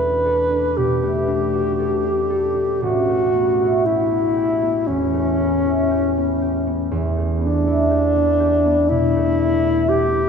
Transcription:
Already playing: harp E2 A3 B3 E4 F#4 G4 A4, alto saxophone B4
0.00 harp D4
0.26 harp A4
0.52 harp D4
0.77 harp B2, alto saxophone G4
1.03 harp A3
1.28 harp D4
1.53 harp F#4
1.79 harp A4
2.04 harp D4
2.30 harp A4
2.56 harp D4
2.82 harp A1, alto saxophone F#4
3.09 harp A3
3.34 harp B3
3.61 harp E4
3.85 alto saxophone E4, harp G4
4.11 harp B3
4.36 harp G4
4.62 harp B3
4.87 harp E2, alto saxophone C#4
5.13 harp A3
5.39 harp B3
5.65 harp E4
5.91 harp G4
6.17 harp B3
6.42 harp G4
6.67 harp B3
6.91 harp E2
7.17 harp A3
7.41 harp B3, alto saxophone D4
7.67 harp E4
7.91 harp G4
8.16 harp B3
8.40 harp G4
8.65 harp B3
8.89 harp B2, alto saxophone E4
9.16 harp A3
9.41 harp B3
9.66 harp E4
9.89 alto saxophone G4, harp G4
10.16 harp B3

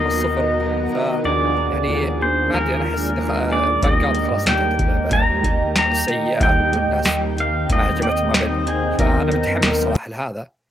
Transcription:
Already playing: analog synth bass D#2, clean electric guitar D#3 F#3 B3 D#4 A#4, ambient pad D#3 B3 F#4 A#4, twelve-string acoustic guitar D#3 D#4, pedal steel guitar D#5
0.26 clean electric guitar B3 D#4 A#4
0.58 clean electric guitar F#3 B3 D#4
0.62 clean electric guitar A#4
0.91 clean electric guitar D#4 A#4
0.95 clean electric guitar B3
1.23 analog synth bass D#2, clean electric guitar D#3 F3 A#3 D4 G#4, ambient pad G#3 A#3 D4 F4, pedal steel guitar D5
1.55 clean electric guitar A#3 D4 G#4
1.73 analog synth bass D2
1.87 analog synth bass D#2, clean electric guitar F3 A#3 D4 G#4
2.20 clean electric guitar D4 G#4, pedal steel guitar C5
2.24 clean electric guitar A#3
2.52 analog synth bass D#2, clean electric guitar D#3 F3 A#3 D4 G#4, pedal steel guitar A#4
2.84 clean electric guitar D4 G#4
2.88 clean electric guitar A#3
3.17 clean electric guitar F3 A#3 D4 G#4
3.50 clean electric guitar A#3 D4 G#4, pedal steel guitar D5
3.81 analog synth bass D#2, clean electric guitar D#3 G3 A#3 D#4 G4, ambient pad D#3 G5, pedal steel guitar D#5, kick, closed hi-hat
4.14 clean electric guitar D#4 G4, closed hi-hat
4.18 clean electric guitar A#3
4.31 analog synth bass G2
4.46 analog synth bass D#2, clean electric guitar G3 A#3 D#4, pedal steel guitar G5, snare, closed hi-hat
4.50 clean electric guitar G4
4.79 clean electric guitar A#3 D#4 G4, kick, closed hi-hat
5.11 clean electric guitar D#3 G3 A#3 D#4 G4, pedal steel guitar A#5, kick, closed hi-hat
5.43 clean electric guitar D#4 G4, kick, closed hi-hat
5.47 clean electric guitar A#3
5.75 clean electric guitar G3 A#3 D#4, pedal steel guitar A#5, snare, closed hi-hat
5.79 clean electric guitar G4
6.08 clean electric guitar A#3 D#4 G4, closed hi-hat
6.39 analog synth bass D#2, clean electric guitar D#3 G3 A#3 D#4 G4, ambient pad C4, pedal steel guitar G5, kick, closed hi-hat
6.72 clean electric guitar D#4 G4, closed hi-hat
6.76 clean electric guitar A#3
6.89 analog synth bass D2
7.04 analog synth bass D#2, clean electric guitar G3 A#3 D#4 G4, snare, closed hi-hat
7.36 clean electric guitar A#3 D#4 G4, closed hi-hat
7.40 pedal steel guitar F5
7.68 analog synth bass D#2, clean electric guitar D#3 G3 A#3 D#4 G4, kick, closed hi-hat
7.73 pedal steel guitar D#5
8.01 clean electric guitar D#4 G4, pedal steel guitar D#5, closed hi-hat
8.05 clean electric guitar A#3
8.33 clean electric guitar G3 A#3 D#4 G4, snare, closed hi-hat
8.67 clean electric guitar A#3 D#4, pedal steel guitar G#4, closed hi-hat
8.97 analog synth bass D#2, clean electric guitar D#3 F#3 B3 D#4 A#4, ambient pad B3 F#4 A#4, pedal steel guitar A#4, kick, closed hi-hat
9.29 clean electric guitar B3 D#4 A#4, closed hi-hat
9.47 analog synth bass F#2
9.62 analog synth bass D#2, clean electric guitar F#3 B3 D#4 A#4, snare, closed hi-hat

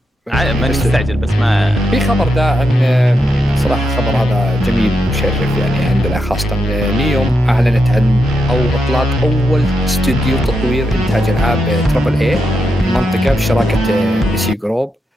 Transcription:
0.33 picked electric bass C#1, distorted electric guitar C#2
0.81 picked electric bass B1, distorted electric guitar B2
0.97 picked electric bass C#1, distorted electric guitar C#2
1.27 picked electric bass G#1, distorted electric guitar G#2
1.76 picked electric bass G1, distorted electric guitar G2
2.23 picked electric bass B1, distorted electric guitar B2
2.69 picked electric bass B1, distorted electric guitar B2
3.18 picked electric bass C#1, distorted electric guitar C#2
3.66 picked electric bass C#2, distorted electric guitar C#3
4.13 picked electric bass B1, distorted electric guitar B2
4.61 picked electric bass F#1, distorted electric guitar F#2
5.07 picked electric bass C#1, distorted electric guitar C#2
5.39 picked electric bass C#1, distorted electric guitar C#2
5.87 picked electric bass B1, distorted electric guitar B2
6.02 picked electric bass C#1, distorted electric guitar C#2
6.34 picked electric bass G#1, distorted electric guitar G#2
6.81 picked electric bass G1, distorted electric guitar G2
7.27 picked electric bass B1, distorted electric guitar B2
7.76 picked electric bass B1, distorted electric guitar B2
8.23 picked electric bass C#1, distorted electric guitar C#2
8.69 picked electric bass C#2, distorted electric guitar C#3
9.17 picked electric bass B1, distorted electric guitar B2
9.63 picked electric bass F#1, distorted electric guitar F#2
10.11 picked electric bass C#1, distorted electric guitar C#2
10.44 picked electric bass A1, distorted electric guitar A2, synth drone A3 E4 B4, kick, open hi-hat
10.91 picked electric bass F#2, distorted electric guitar F#3, kick
11.06 picked electric bass A1, distorted electric guitar A2, snare, open hi-hat
11.39 picked electric bass E2, distorted electric guitar E3, kick
11.70 open hi-hat
11.85 picked electric bass D2, distorted electric guitar D3, kick
12.32 picked electric bass F#1, distorted electric guitar F#2, snare, open hi-hat
12.80 picked electric bass F#2, distorted electric guitar F#3, kick
12.96 kick, open hi-hat
13.27 picked electric bass A1, distorted electric guitar A2, kick
13.58 snare, open hi-hat
13.74 picked electric bass A2, distorted electric guitar A3, kick
14.22 picked electric bass F#2, distorted electric guitar F#3, kick, open hi-hat

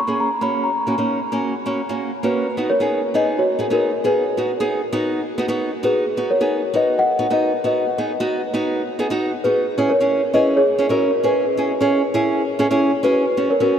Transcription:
Already playing: celesta C#6
0.07 nylon-string guitar A#3 C#4 G#4
0.20 celesta A#5
0.41 nylon-string guitar A#3 C#4 F#4, celesta B5
0.64 celesta A#5
0.87 nylon-string guitar A#3 C#4 F#4
0.98 nylon-string guitar A#3 C#4 D#4
1.32 nylon-string guitar A#3 C#4 F#4
1.66 nylon-string guitar A#3 C#4 F#4
1.89 nylon-string guitar A#3 C#4 F#4
2.23 nylon-string guitar A#3 C#4 F#4, celesta F#4 B4
2.57 nylon-string guitar B3 D#4 F#4
2.70 celesta A#4 C#5
2.80 nylon-string guitar B3 D#4 G#4
3.14 nylon-string guitar B3 D#4 G#4, celesta B4 D#5
3.38 celesta F#4 C#5
3.59 nylon-string guitar B3 D#4 G#4
3.70 nylon-string guitar B3 D#4 G#4, celesta F#4 A#4
4.04 nylon-string guitar B3 D#4 G#4, celesta G#4 B4
4.37 nylon-string guitar B3 D#4 F#4
4.60 nylon-string guitar B3 D#4 G#4
4.93 nylon-string guitar B3 D#4 F#4
5.38 nylon-string guitar B3 D#4 F#4
5.48 nylon-string guitar B3 D#4 F#4
5.83 nylon-string guitar B3 D#4 F#4, celesta G#4 B4
6.17 nylon-string guitar B3 D#4 F#4
6.30 celesta A#4 C#5
6.41 nylon-string guitar B3 D#4 G#4
6.74 nylon-string guitar B3 D#4 F#4, celesta B4 D#5
6.98 celesta D#5 F#5
7.19 nylon-string guitar B3 D#4 F#4
7.30 nylon-string guitar B3 D#4 F#4, celesta B4 D#5
7.64 nylon-string guitar B3 D#4 F#4, celesta B4 D#5
7.98 nylon-string guitar B3 D#4 G#4
8.20 nylon-string guitar B3 D#4 F#4
8.54 nylon-string guitar B3 D#4 F#4
8.99 nylon-string guitar B3 D#4 G#4
9.10 nylon-string guitar B3 D#4 F#4
9.44 nylon-string guitar B3 D#4 F#4, celesta G#4 B4
9.78 nylon-string guitar C#4 E4 G#4
9.89 celesta A#4 C#5
10.00 nylon-string guitar C#4 E4 G#4
10.34 nylon-string guitar C#4 E4 G#4, celesta B4 D#5
10.57 celesta G#4 C#5
10.78 nylon-string guitar C#4 E4 G#4
10.89 nylon-string guitar C#4 E4 A#4, celesta F#4 A#4
11.23 nylon-string guitar C#4 E4 G#4, celesta G#4 B4
11.57 nylon-string guitar C#4 E4 G#4
11.81 nylon-string guitar C#4 E4 G#4
12.14 nylon-string guitar C#4 E4 G#4
12.59 nylon-string guitar C#4 E4 G#4
12.71 nylon-string guitar C#4 E4 G#4
13.03 nylon-string guitar C#4 E4 G#4, celesta F#4 B4
13.37 nylon-string guitar B3 C#4 F#4
13.50 celesta A#4 C#5
13.60 nylon-string guitar B3 C#4 F#4, celesta F#4 A#4

